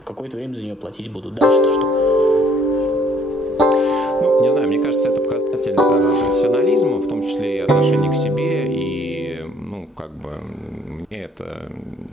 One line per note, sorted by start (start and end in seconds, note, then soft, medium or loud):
1.41 3.56 D4 medium
1.41 3.56 G4 medium
1.41 3.57 A4 medium
1.41 3.57 C5 medium
3.60 5.74 D4 medium
3.60 5.75 G4 medium
3.60 5.75 A4 medium
3.60 5.75 C5 medium
5.78 7.65 D4 medium
5.78 7.66 F#4 medium
5.78 7.66 G4 medium
5.78 7.66 B4 medium
7.69 9.83 D3 medium
7.69 9.84 C4 medium
7.69 9.84 E4 medium
7.69 9.84 G4 medium
7.69 9.84 B4 medium